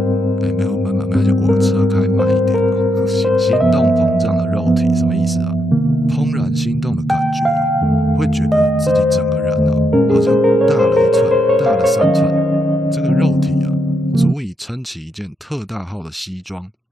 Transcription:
0.00 0.40 G#2 medium
0.00 0.40 G3 medium
0.00 0.41 C4 medium
0.00 1.49 A#4 medium
0.00 1.10 C5 medium
1.15 1.46 G#2 soft
1.15 1.46 G3 soft
1.15 1.46 C4 medium
1.49 2.51 G#2 soft
1.49 2.51 G3 soft
1.49 2.51 C4 soft
1.49 2.15 A#4 medium
2.19 2.55 C5 medium
2.54 3.27 A#4 medium
3.25 3.53 C5 medium
3.53 3.60 D#5 medium
3.60 4.64 G2 soft
3.60 4.65 F3 soft
3.60 4.66 B3 soft
3.60 4.35 E5 medium
4.65 4.97 G2 soft
4.65 4.97 F3 soft
4.65 4.98 B3 soft
5.71 6.72 C3 soft
5.71 6.72 D#3 soft
5.71 6.72 A#3 medium
7.10 7.46 G5 medium
7.45 8.12 F5 medium
7.81 8.28 F2 soft
7.81 8.28 D#3 soft
7.81 8.29 A3 medium
8.52 8.87 D#5 medium
8.87 9.61 C5 medium
9.57 9.88 F2 soft
9.57 9.89 D#3 soft
9.57 9.89 A3 soft
9.93 10.93 A#2 soft
9.93 10.94 G#3 soft
9.93 10.94 C#4 medium
9.93 10.10 A#4 medium
10.10 10.27 G#4 medium
10.27 10.43 C5 medium
10.44 10.62 A#4 medium
10.61 10.69 C#5 medium
10.79 10.97 C5 medium
10.97 11.13 A#4 medium
11.14 11.22 C#5 medium
11.31 11.48 C5 medium
11.49 11.67 C#5 medium
11.66 11.83 F5 medium
11.84 12.00 C#5 medium
12.01 12.49 D#3 soft
12.01 12.49 F#3 soft
12.01 12.49 C#4 medium
12.01 12.76 D#5 medium
13.09 13.54 D3 soft
13.09 13.55 F#3 soft
13.09 13.55 C4 medium
14.14 14.35 C#3 soft
14.14 14.35 F3 soft
14.14 14.35 A#3 medium

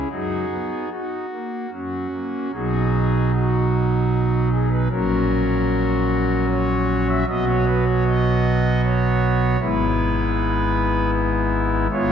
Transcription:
0.10 0.45 F#2 medium
0.10 0.45 F#3 medium
0.10 0.90 D#4 soft
0.10 0.89 F#4 soft
0.10 0.89 G#4 loud
0.51 0.86 B3 medium
0.91 1.26 D#4 medium
0.91 1.70 F#4 medium
1.32 1.67 A#3 medium
1.72 2.07 F#2 medium
1.72 2.07 F#3 medium
1.72 2.51 C#4 soft
1.72 2.51 F#4 soft
2.13 2.48 A#3 soft
2.53 4.88 B1 medium
2.53 4.88 B2 medium
2.53 4.88 F#3 medium
2.53 4.88 D#4 soft
2.53 3.32 F#4 medium
2.53 3.31 G#4 loud
3.34 4.49 F#4 medium
4.52 4.69 G#4 medium
4.71 4.88 B4 medium
4.91 7.24 A#1 medium
4.91 7.24 A#2 medium
4.91 7.24 F#3 medium
4.91 7.24 C#4 medium
4.91 7.24 F#4 soft
4.91 6.46 A#4 loud
6.49 7.07 C#5 medium
7.08 7.25 E5 loud
7.28 9.57 B1 medium
7.28 9.57 B2 medium
7.28 9.57 F#3 medium
7.28 9.57 B3 medium
7.28 9.57 F#4 medium
7.28 7.45 D#5 loud
7.49 7.65 C#5 loud
7.68 7.84 B4 loud
7.88 8.04 C#5 medium
8.06 8.81 D#5 loud
8.84 9.59 C#5 loud
9.60 11.87 G#1 medium
9.60 11.87 G#2 medium
9.60 11.87 G#3 medium
9.60 11.87 B3 medium
9.60 11.87 E4 medium
9.60 11.11 B4 loud
11.91 12.11 G#1 medium
11.91 12.11 G#2 medium
11.91 12.11 G#3 medium
11.91 12.11 B3 medium
11.91 12.11 F4 medium
11.91 12.11 C#5 loud

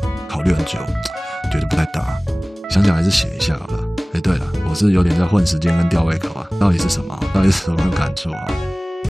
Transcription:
0.00 0.14 F#1 loud
0.00 0.40 G#3 medium
0.00 0.40 A3 soft
0.00 0.25 B3 loud
0.00 0.41 E4 medium
0.00 0.25 B4 loud
0.00 0.42 C#5 loud
0.00 kick loud
0.00 closed hi-hat medium
0.17 snare soft
0.17 closed hi-hat medium
0.31 closed hi-hat medium
0.39 0.59 E5 loud
0.45 0.57 E1 medium
0.45 0.56 A3 medium
0.45 0.56 A4 medium
0.45 kick loud
0.45 snare soft
0.58 0.82 B3 loud
0.58 0.82 B4 loud
0.58 0.78 C#5 medium
0.58 snare loud
0.58 closed hi-hat loud
0.73 0.94 E5 loud
0.73 muted fingered electric bass stroke soft
0.73 closed hi-hat soft
0.87 0.99 A1 medium
0.87 kick medium
0.87 snare soft
0.87 closed hi-hat medium
0.95 1.15 E5 medium
1.14 1.38 C#4 medium
1.14 1.38 C#5 loud
1.14 1.31 F#5 loud
1.14 closed hi-hat medium
1.33 1.53 F#5 loud
1.44 1.67 A1 medium
1.44 kick medium
1.44 snare soft
1.44 closed hi-hat medium
1.51 1.72 E5 loud
1.70 2.10 F#5 loud
1.70 snare loud
1.70 closed hi-hat loud
1.87 snare soft
2.00 2.12 B1 medium
2.00 open hi-hat medium
2.08 2.17 E5 loud
2.15 2.28 F1 medium
2.27 2.40 F#1 loud
2.27 4.50 A3 soft
2.27 4.50 E4 medium
2.27 4.50 G#4 medium
2.27 2.63 C#5 loud
2.27 kick loud
2.27 closed hi-hat medium
2.42 snare soft
2.42 closed hi-hat medium
2.56 closed hi-hat medium
2.64 2.81 E5 loud
2.71 2.82 E1 medium
2.71 snare soft
2.83 3.23 E5 loud
2.83 snare loud
2.83 closed hi-hat loud
2.98 muted fingered electric bass stroke medium
2.98 closed hi-hat soft
3.12 3.25 A1 medium
3.12 kick medium
3.12 closed hi-hat medium
3.21 3.41 C#5 medium
3.40 3.53 B4 medium
3.40 kick medium
3.40 closed hi-hat medium
3.56 snare soft
3.68 3.93 A1 medium
3.68 5.06 A4 medium
3.68 closed hi-hat medium
3.98 snare loud
3.98 closed hi-hat loud
4.26 4.37 B1 medium
4.26 open hi-hat medium
4.40 4.52 F1 medium
4.40 snare soft
4.53 4.66 F#2 loud
4.53 4.92 A3 soft
4.53 4.76 B3 medium
4.53 4.92 E4 medium
4.53 4.91 G#4 medium
4.53 4.76 B4 loud
4.53 kick loud
4.53 closed hi-hat medium
4.69 snare soft
4.69 closed hi-hat medium
4.82 closed hi-hat medium
4.96 5.08 E2 medium
4.96 5.07 A3 medium
4.96 5.07 A4 medium
4.96 kick loud
4.96 snare soft
5.10 5.33 B3 medium
5.10 5.33 B4 loud
5.10 snare loud
5.10 closed hi-hat loud
5.24 muted fingered electric bass stroke medium
5.24 closed hi-hat soft
5.38 5.50 F#2 medium
5.38 5.67 C#5 loud
5.38 kick medium
5.38 snare soft
5.38 closed hi-hat medium
5.66 5.89 C#4 loud
5.66 5.89 C#5 loud
5.66 5.96 E5 loud
5.66 closed hi-hat medium
5.95 6.18 F#2 loud
5.95 6.53 C#5 loud
5.95 kick medium
5.95 snare soft
5.95 closed hi-hat medium
6.23 snare loud
6.23 closed hi-hat medium
6.39 snare soft
6.51 6.63 A2 medium
6.51 6.80 A4 medium
6.51 open hi-hat medium
6.65 6.77 F2 medium
6.79 6.99 F#1 loud
6.79 7.17 G#3 medium
6.79 7.17 A3 medium
6.79 6.94 C#4 medium
6.79 7.17 E4 medium
6.79 7.06 B4 medium
6.79 6.94 C#5 medium
6.79 kick loud
6.79 snare loud
6.79 crash medium
7.21 7.34 F#1 loud
7.21 7.30 C#4 medium
7.21 7.30 C#5 loud
7.21 kick loud
7.21 snare loud
7.35 7.55 F#1 loud
7.35 7.50 C#4 loud
7.35 7.50 C#5 loud
7.35 kick loud
7.35 snare loud
7.64 7.79 B4 medium
7.77 7.90 F#1 loud
7.77 7.87 C#4 loud
7.77 7.92 C#5 medium
7.77 7.87 C#5 loud
7.77 kick loud
7.77 snare loud
7.91 8.11 F#1 loud
7.91 8.07 C#4 loud
7.91 8.06 B4 loud
7.91 8.06 C#5 loud
7.91 kick loud
7.91 snare loud
8.05 8.35 C#5 medium
8.33 8.47 F#5 loud
8.48 8.68 F#1 loud
8.48 8.63 C#4 loud
8.48 9.08 F#4 medium
8.48 8.63 C#5 loud
8.48 8.54 E5 loud
8.48 kick loud
8.48 snare loud
8.48 crash medium
8.61 9.01 C#5 medium
9.04 9.09 B1 loud
9.04 9.09 B2 medium
9.04 9.09 F#3 medium
9.04 kick loud
9.04 closed hi-hat medium
9.04 crash loud

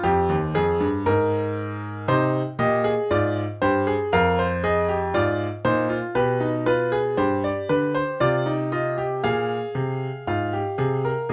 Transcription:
0.00 0.29 F2 medium
0.00 0.35 G4 loud
0.00 2.04 C5 medium
0.29 0.54 D#2 medium
0.55 0.80 F2 medium
0.55 0.87 G#4 medium
0.80 1.05 G2 medium
1.06 2.05 G#2 medium
1.06 2.05 A#4 medium
2.08 2.40 C3 medium
2.08 2.40 D#4 medium
2.08 2.40 C5 medium
2.59 2.91 A#2 medium
2.59 2.84 G4 medium
2.59 2.91 D#5 medium
2.84 3.10 G#4 medium
3.11 3.42 G#2 medium
3.11 3.42 F4 medium
3.11 3.42 D5 medium
3.62 3.93 G2 medium
3.62 3.87 G4 medium
3.62 3.93 C5 medium
3.87 4.12 G#4 medium
4.13 5.11 F2 medium
4.13 4.38 A#4 medium
4.13 4.44 F5 medium
4.39 4.63 C5 medium
4.64 4.88 G#4 medium
4.64 4.95 D#5 medium
4.89 5.13 G4 medium
5.14 5.46 G#2 medium
5.14 5.46 F4 medium
5.14 5.46 D5 medium
5.65 5.96 A#2 medium
5.65 5.89 D#4 medium
5.65 5.96 C5 medium
5.89 6.14 F4 medium
6.15 7.15 B2 medium
6.15 6.40 G4 medium
6.15 6.47 B4 medium
6.40 6.66 D#4 medium
6.66 6.92 F4 medium
6.66 6.98 B4 medium
6.92 7.17 G#4 medium
7.17 7.50 G2 medium
7.17 8.17 G4 medium
7.17 7.43 C5 medium
7.44 7.69 D5 medium
7.69 8.01 D3 medium
7.69 7.94 B4 medium
7.95 8.20 C5 medium
8.20 9.21 C3 medium
8.20 8.46 F4 medium
8.20 8.52 D5 medium
8.46 8.71 D#4 medium
8.72 8.97 F4 medium
8.72 9.04 D#5 medium
8.98 9.23 G4 medium
9.24 9.56 A#2 medium
9.24 10.24 G#4 medium
9.24 10.24 F5 medium
9.75 10.07 C3 medium
10.27 10.59 G#2 medium
10.27 10.52 F4 medium
10.27 11.27 F5 medium
10.53 10.78 G4 medium
10.78 11.10 C3 medium
10.78 11.03 G#4 medium
11.05 11.29 A#4 medium

